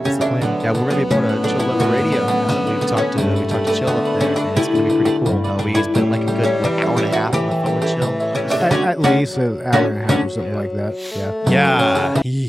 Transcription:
Already playing: nylon-string guitar E3 G3 C#4 E4
0.05 nylon-string guitar C#3, oud C#4, cavaquinho G4 A4 C#5 E5, pandeiro
0.21 oud D4, cavaquinho A4 C#5 E5, pandeiro
0.41 nylon-string guitar D3 F#3 A3, tenor saxophone B3, cavaquinho D4 A4 C#5 F#5, pandeiro
0.60 pandeiro
0.74 cavaquinho D4 A4 C#5 F#5, pandeiro
0.90 nylon-string guitar F#3 A3 C#4, oud B3, cavaquinho D4 A4 C#5 F#5, pandeiro
1.10 nylon-string guitar A2, oud C#4, pandeiro
1.29 cavaquinho A4 C#5 F#5, pandeiro
1.43 nylon-string guitar F#3 A3 C#4, cavaquinho D4 A4 C#5 F#5, oud D4, pandeiro
1.59 oud E4, cavaquinho A4 C#5 F#5, pandeiro
1.79 nylon-string guitar A2 D3, cavaquinho D4 A4 C#5 F#5, oud F#4, pandeiro
1.98 nylon-string guitar A2, pandeiro
2.12 nylon-string guitar F#3 A3 C#4, cavaquinho D4 A4 C#5 F#5, pandeiro
2.28 nylon-string guitar F#3 A3 C#4, cavaquinho D4 A4 C#5 F#5, pandeiro
2.49 nylon-string guitar A2 D3 F#3 A3 C#4, pandeiro
2.67 cavaquinho A4 C#5 F#5, pandeiro
2.81 nylon-string guitar F#3 A3 C#4, oud B3, cavaquinho D4 A4 C#5 F#5, pandeiro
2.97 oud C#4, cavaquinho A4 C#5 F#5, pandeiro
3.18 nylon-string guitar G2 G3 B3 D4 A4, tenor saxophone A3, cavaquinho G4 A4 B4, pandeiro
3.36 pandeiro
3.51 nylon-string guitar B3 D4, cavaquinho G4 A4 B4 D5, pandeiro
3.67 oud A3, nylon-string guitar B3 D4 A4, cavaquinho G4 A4 B4 D5, pandeiro
3.87 nylon-string guitar D3, oud B3, pandeiro
4.05 cavaquinho A4 B4 D5, pandeiro
4.20 nylon-string guitar B3 D4 A4, oud C#4, cavaquinho G4 A4 B4 D5, pandeiro
4.36 oud D4, cavaquinho A4 B4 D5, pandeiro
4.56 nylon-string guitar D3 G3, oud E4, cavaquinho G4 A4 B4 D5, pandeiro
4.75 nylon-string guitar D3, pandeiro
4.89 nylon-string guitar B3 D4 A4, cavaquinho G4 A4 B4 D5, pandeiro
5.05 nylon-string guitar B3 D4 A4, cavaquinho G4 A4 B4 D5, pandeiro
5.25 nylon-string guitar G2 D3 B3 D4 A4, pandeiro
5.44 cavaquinho A4 B4 D5, pandeiro
5.58 oud D4, cavaquinho G4 A4 B4 D5, pandeiro
5.74 oud E4, cavaquinho A4 B4 D5, pandeiro
5.94 nylon-string guitar A2 G3 C#4 E4, tenor saxophone G3, cavaquinho G4 A4 C#5 E5, pandeiro
6.13 pandeiro
6.27 nylon-string guitar G3 C#4 E4, cavaquinho G4 A4 C#5 E5, pandeiro
6.43 nylon-string guitar G3 C#4 E4, oud C#4, cavaquinho G4 A4 C#5 E5, pandeiro
6.64 nylon-string guitar E3, oud D4, pandeiro
6.82 nylon-string guitar G3 C#4 E4, cavaquinho A4 C#5 E5, pandeiro
6.96 nylon-string guitar G3 C#4 E4, oud E4, cavaquinho G4 A4 C#5 E5, pandeiro
7.12 oud F#4, cavaquinho A4 C#5 E5, pandeiro
7.33 nylon-string guitar A2 E3, tenor saxophone E3, cavaquinho G4 A4 C#5 E5, oud G4, pandeiro
7.51 nylon-string guitar E3, pandeiro
7.66 nylon-string guitar G3 C#4 E4, cavaquinho G4 A4 C#5 E5, pandeiro
7.82 cavaquinho G4 A4 C#5 E5, pandeiro
8.02 nylon-string guitar A2 E3 G3 C#4 E4, pandeiro
8.20 cavaquinho A4 C#5 E5, pandeiro
8.35 oud C#4, cavaquinho G4 A4 C#5 E5, pandeiro
8.50 oud D4, cavaquinho A4 C#5 E5, pandeiro
8.71 nylon-string guitar D3 A3 C#4 D4, tenor saxophone F#3, oud C#4 D4 F#4, cavaquinho A4 C#5 D5, pandeiro
9.04 nylon-string guitar D3 A3 C#4 D4, oud C#4 D4 F#4, cavaquinho A4 C#5 D5, pandeiro
9.73 nylon-string guitar D3 A3 C#4 D4, oud C#4 D4 F#4, cavaquinho A4 C#5 D5, pandeiro
10.08 nylon-string guitar D3 A3 C#4 D4, oud C#4 D4 F#4, cavaquinho A4 C#5 D5, pandeiro
11.11 tenor saxophone A3
11.46 nylon-string guitar F#2 E3 F#3 A3 C#4, cavaquinho F#4 A4 C#5 E5, pandeiro
11.65 nylon-string guitar E3 A3 C#4, pandeiro
11.79 tenor saxophone C#4, cavaquinho F#4 A4 C#5 E5, pandeiro
11.95 nylon-string guitar C#3, cavaquinho F#4 A4 C#5 E5, pandeiro
12.15 nylon-string guitar C#3 E3 A3 C#4, tenor saxophone E4, pandeiro

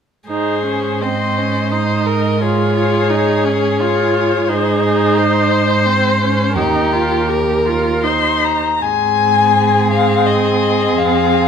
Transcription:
0.28 cello G#2, viola D#4, violin G#4 C5
0.65 viola C#4
1.02 viola C4, violin C5 D#5
1.38 viola C#4
1.72 viola D#4, violin C5 D#5
2.06 violin A#4
2.41 viola F4, violin G#4 C#5
2.76 viola F4
3.10 viola D#4
3.44 viola C#4
3.80 viola F4, violin C#5
4.49 cello G#2, viola D#4, violin G#4 C5
4.83 violin C5
5.18 violin C5
5.86 viola C4
6.22 viola C#4
6.57 cello D#2, viola D#4, violin G4 A#4
6.93 viola F4
7.28 viola G4, violin A#4
7.65 viola F4
8.03 viola D#4, violin C5 C6
8.44 violin A#5
8.82 cello G#2, viola C4, violin G#4 G#5
9.90 violin F5
10.26 violin D#5
10.98 cello F2, violin F5

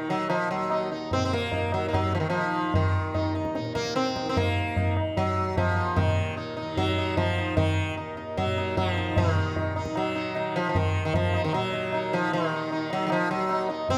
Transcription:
Already playing: tanpura D#2 A#2 D#3
0.09 sitar F#3, tabla na
0.30 sitar F3, tabla na
0.51 tanpura D#2, sitar F#3
0.70 sitar D#4, tabla na
0.92 sitar D#4
1.11 tanpura A#2, sitar C4, tabla tin, tabla ge
1.25 sitar C4
1.33 sitar A#3
1.52 sitar D#4, tabla tin, tabla ge
1.72 tanpura D#3, sitar F#3, tabla na
1.88 sitar A#3
1.93 sitar F#3, tabla na, tabla ge
2.13 sitar F3, tabla te
2.20 sitar D#3
2.30 sitar F3, tabla na
2.38 tanpura D#3
2.74 sitar D#3, tabla tin, tabla ge
2.99 tanpura D#2
3.14 sitar D#4, tabla tin, tabla ge
3.35 sitar D#4, tabla na
3.45 tabla ke
3.55 tanpura A#2, sitar D#4, tabla te
3.65 tabla te
3.75 sitar A#3, tabla ke
3.85 tabla te
3.96 sitar C4, tabla te
4.06 tabla te
4.16 sitar D#4, tabla ke
4.20 tanpura D#3
4.26 sitar C4, tabla te
4.37 sitar A#3, tabla tin, tabla ge
4.76 tanpura D#3, sitar D#4, tabla tin, tabla ge
4.97 tabla na
5.17 sitar F#3, tabla tin, tabla ge
5.41 tanpura D#2
5.57 sitar F3, tabla tin, tabla ge
5.76 sitar D#4
5.96 sitar D#3, tabla na, tabla ge
6.02 tanpura A#2
6.37 sitar D#4
6.57 sitar D#4
6.62 tanpura D#3
6.77 sitar F#3, tabla tin, tabla ge
6.98 sitar D#4
7.17 sitar F3, tabla tin, tabla ge
7.24 tanpura D#3
7.38 sitar D#4
7.57 sitar D#3, tabla na, tabla ge
7.84 tanpura D#2
7.97 sitar D#4
8.17 sitar D#4
8.37 sitar F#3, tabla tin, tabla ge
8.45 tanpura A#2
8.57 sitar D#4
8.77 sitar F#3, tabla tin, tabla ge
8.88 sitar F3
8.97 sitar D#4
9.06 tanpura D#3
9.16 tanpura A#2, sitar D#3 D#4, tabla tin, tabla ge
9.37 sitar D#4
9.56 tabla tin, tabla ge
9.76 tanpura D#3, sitar D#4, tabla na
9.86 tabla ke
9.96 sitar F#3, tabla na
10.16 sitar D#4
10.35 tanpura D#3, sitar D#4, tabla na
10.56 sitar F3
10.69 sitar F3
10.75 sitar D#3, tabla tin, tabla ge
10.96 tanpura D#2
11.05 sitar D#3
11.14 sitar F3, tabla tin, tabla ge
11.34 sitar D#4, tabla na
11.44 sitar D#3
11.53 tanpura A#2, sitar F#3, tabla na
11.73 sitar D#4
11.93 sitar D#4, tabla na
12.13 tanpura D#3, sitar F3
12.31 sitar D#3, tabla tin
12.53 sitar D#4
12.71 tanpura D#3, sitar D#4, tabla tin
12.90 sitar F#3, tabla na
13.07 sitar F#3, tabla na
13.12 sitar F3
13.31 tanpura D#2, sitar F#3
13.49 sitar D#4, tabla na
13.69 sitar D#4, tabla na
13.89 tanpura A#2, sitar C4, tabla tin, tabla ge

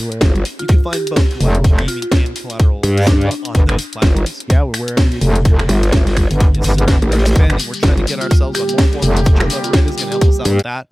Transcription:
0.12 closed hi-hat
0.21 wobble bass G1, kick, snare, closed hi-hat
0.36 closed hi-hat
0.45 closed hi-hat, open hi-hat
0.59 marimba F4, closed hi-hat
0.68 kick, closed hi-hat
0.93 marimba G4, finger snap, closed hi-hat, open hi-hat
1.07 closed hi-hat
1.16 kick, snare, closed hi-hat, open hi-hat
1.31 snare, closed hi-hat
1.40 wobble bass F1, closed hi-hat, open hi-hat
1.55 closed hi-hat
1.64 kick, closed hi-hat
1.78 finger snap, snare, closed hi-hat
1.88 marimba F4, closed hi-hat, open hi-hat
2.02 marimba F4, closed hi-hat
2.12 kick, snare, closed hi-hat
2.26 closed hi-hat
2.36 closed hi-hat, open hi-hat
2.50 closed hi-hat
2.60 kick, closed hi-hat
2.83 wobble bass G2, closed hi-hat, open hi-hat
2.97 snare, closed hi-hat
3.07 marimba D4, kick, snare, closed hi-hat
3.21 closed hi-hat
3.31 closed hi-hat, open hi-hat
3.45 closed hi-hat
3.55 wobble bass G1, kick, closed hi-hat
3.69 finger snap, closed hi-hat
3.79 closed hi-hat, open hi-hat
3.93 closed hi-hat
4.02 wobble bass G1, kick, snare, closed hi-hat
4.17 closed hi-hat
4.26 closed hi-hat, open hi-hat
4.40 closed hi-hat
4.50 kick, closed hi-hat
4.74 finger snap, closed hi-hat, open hi-hat
4.88 closed hi-hat
4.97 kick, snare, closed hi-hat, open hi-hat
5.12 snare, closed hi-hat
5.21 wobble bass F1, closed hi-hat, open hi-hat
5.36 closed hi-hat
5.45 kick, closed hi-hat
5.59 finger snap, snare, closed hi-hat
5.68 wobble bass G1, snare, open hi-hat
5.83 snare, closed hi-hat
5.92 wobble bass G1, kick, snare, closed hi-hat
6.07 snare, closed hi-hat, open hi-hat
6.17 finger snap, kick, snare, open hi-hat
6.31 wobble bass G1, closed hi-hat
6.40 kick, closed hi-hat
6.55 closed hi-hat
6.64 wobble bass G1, snare, closed hi-hat, open hi-hat
6.78 closed hi-hat
6.88 kick, snare, closed hi-hat
7.02 wobble bass A1, closed hi-hat
7.12 snare, closed hi-hat, open hi-hat
7.18 snare, closed hi-hat
7.25 snare, closed hi-hat
7.31 snare, closed hi-hat
7.35 wobble bass G1, analog synth pad D3 G3 A#3 G4, kick, closed hi-hat, shekere
7.50 finger snap, closed hi-hat
7.59 closed hi-hat, open hi-hat, shekere
7.74 closed hi-hat, shekere
7.83 wobble bass G1, kick, snare, closed hi-hat, shekere
7.97 closed hi-hat
8.07 closed hi-hat, open hi-hat, shekere
8.21 marimba F4, closed hi-hat, shekere
8.31 kick, closed hi-hat, shekere
8.55 marimba G4, finger snap, closed hi-hat, open hi-hat, shekere
8.68 closed hi-hat, shekere
8.78 kick, snare, closed hi-hat, open hi-hat, shekere
8.93 snare, closed hi-hat
9.02 wobble bass F1, closed hi-hat, open hi-hat, shekere
9.17 closed hi-hat, shekere
9.25 kick, closed hi-hat, shekere
9.40 finger snap, snare, closed hi-hat
9.50 closed hi-hat, open hi-hat, shekere
9.64 marimba F4, closed hi-hat, shekere
9.73 marimba F4, kick, snare, closed hi-hat, shekere
9.88 closed hi-hat
9.98 closed hi-hat, open hi-hat, shekere
10.12 marimba G4, closed hi-hat, shekere
10.21 marimba G4, kick, closed hi-hat, shekere
10.45 wobble bass G2, closed hi-hat, open hi-hat, shekere
10.59 snare, closed hi-hat, shekere

